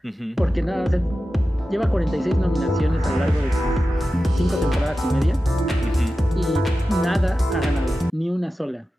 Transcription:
0.37 clean electric guitar G3 C4 E4 B4, string section A3 B4 G5, kick, tambourine, low conga
0.50 clean electric guitar C4 E4 B4
0.61 clean electric guitar G3 C4 E4 B4, open hi-hat, tambourine
0.75 tambourine, high conga
0.86 clean electric guitar G3 C4 E4 B4, kick
1.10 clean electric guitar G3 C4 E4 B4, open hi-hat, tambourine, low conga
1.23 tambourine
1.34 clean electric guitar F3 C4 E4 A4, string section D4 C5 E6, kick
1.47 clean electric guitar C4 E4 A4, tambourine
1.58 clean electric guitar F3 C4 E4 A4, open hi-hat
1.71 clean electric guitar C4 E4 A4, tambourine
1.82 clean electric guitar F3 C4 E4 A4, kick, tambourine
2.07 clean electric guitar F3 C4 E4 A4, open hi-hat, tambourine, low conga
2.19 clean electric guitar C4 E4 A4, tambourine, high conga
2.31 analog synth bass G2, clean electric guitar F3 B3 E4 A4, tine electric piano F3 B3 E4 A4, string section B4 A5 E6, kick, tambourine, noise sweep, low conga
2.44 analog synth bass E3
2.55 clean electric guitar F3 B3 E4 A4, open hi-hat, tambourine
2.68 analog synth bass G2, tine electric piano B3 E4 F4 A4, tambourine, high conga
2.79 clean electric guitar F3 B3 E4 A4, kick
2.92 tambourine
3.04 analog synth bass F2, clean electric guitar G3 B3 E4 A4, tine electric piano B3 E4 G4 A4, string section G5, open hi-hat, tambourine, low conga
3.16 analog synth bass F2, tambourine
3.28 kick
3.40 analog synth bass C2, clean electric guitar B3 E4 A4, tambourine
3.52 analog synth bass C2, clean electric guitar G3 B3 E4 A4, tine electric piano B3 E4 G4 B4, open hi-hat, tambourine
3.65 analog synth bass F1, clean electric guitar B3 E4 A4
3.76 clean electric guitar G3 B3 E4 A4, kick, tambourine
3.89 tine electric piano B3 E4 G4 B4
4.00 analog synth bass F1, clean electric guitar G3 B3 E4 A4, open hi-hat, tambourine
4.13 analog synth bass F2, clean electric guitar B3 E4 A4, tambourine, high conga
4.25 analog synth bass A1, clean electric guitar G3 C4 E4 B4, tine electric piano C4 G4 A4 B4, kick, closed hi-hat, crash
4.37 analog synth bass E2, clean electric guitar C4 E4 B4, closed hi-hat
4.48 clean electric guitar G3 C4 E4 B4, open hi-hat
4.61 analog synth bass A1, tine electric piano B3 C4 G4 A4, closed hi-hat
4.73 clean electric guitar G3 C4 E4, kick, clap, closed hi-hat
4.85 clean electric guitar C4 E4 B4, closed hi-hat
4.97 analog synth bass D2, clean electric guitar G3 C4 E4 B4, tine electric piano B3 C4 G4 A4, open hi-hat
5.09 analog synth bass D2, clean electric guitar C4 E4 B4, closed hi-hat
5.21 clean electric guitar F3 C4 E4 A4, kick, closed hi-hat
5.34 analog synth bass D2, clean electric guitar C4 E4 A4, closed hi-hat
5.45 analog synth bass C2, clean electric guitar F3 C4 E4 A4, tine electric piano F3 D4 E4 D5, open hi-hat
5.58 clean electric guitar C4 E4 A4, closed hi-hat
5.69 analog synth bass C2, clean electric guitar F3 C4 E4 A4, kick, clap, closed hi-hat
5.83 tine electric piano D4 E4 F4 D5, closed hi-hat
5.94 analog synth bass D2, clean electric guitar F3 C4 E4 A4, open hi-hat
6.07 closed hi-hat
6.18 analog synth bass G2, clean electric guitar F3 B3 E4 A4, tine electric piano F3 E4 A4 B4, kick, closed hi-hat
6.31 analog synth bass E3, clean electric guitar B3 E4 A4, closed hi-hat
6.42 clean electric guitar F3 B3 E4 A4, open hi-hat
6.55 analog synth bass G2, tine electric piano E4 F4 A4 B4, closed hi-hat
6.66 clean electric guitar F3 B3 E4 A4, kick, clap, closed hi-hat
6.79 closed hi-hat
6.90 analog synth bass F2, clean electric guitar G3 B3 E4 A4, tine electric piano E4 G4 A4 B4, open hi-hat
7.03 analog synth bass F2, clean electric guitar B3 E4 A4, closed hi-hat
7.15 kick, closed hi-hat
7.27 analog synth bass C2, clean electric guitar B3 E4 A4, closed hi-hat
7.39 analog synth bass C2, clean electric guitar G3 B3 E4 A4, tine electric piano E4 G4 A4 C6, open hi-hat
7.51 analog synth bass F1, clean electric guitar B3 E4 A4, closed hi-hat
7.63 clean electric guitar G3 B3 E4 A4, kick, clap, closed hi-hat
7.76 tine electric piano E4 G4 A4 C5, closed hi-hat
7.87 analog synth bass F1, clean electric guitar G3 B3 E4 A4, open hi-hat
8.00 analog synth bass F2, closed hi-hat

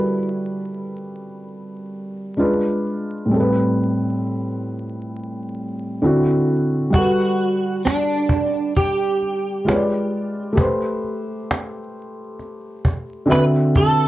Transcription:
Already playing: felt piano G3 F#4 A4 B4
2.37 felt piano G#3 D4 F4 B4
3.25 felt piano A2 G3
3.31 felt piano C4 A4
3.40 felt piano B4
6.02 felt piano D3 C4 E4 F#4
6.90 felt piano G3 F#5, cajon bass
6.95 clean electric guitar F#4, felt piano A4 B4
7.85 clean electric guitar D4, cajon slap
8.29 cajon bass
8.77 clean electric guitar G4, cajon bass
9.22 cajon slap
9.65 felt piano G#3 F4 B4, cajon slap
9.69 felt piano C#5
9.75 felt piano D5
10.53 felt piano A3 G4
10.57 felt piano B4 C5, cajon bass
11.04 cajon slap
11.51 cajon slap
12.39 cajon slap
12.85 cajon bass
13.26 felt piano D3 C4 F#4 E5
13.31 clean electric guitar B4, cajon slap
13.76 clean electric guitar A4, cajon bass

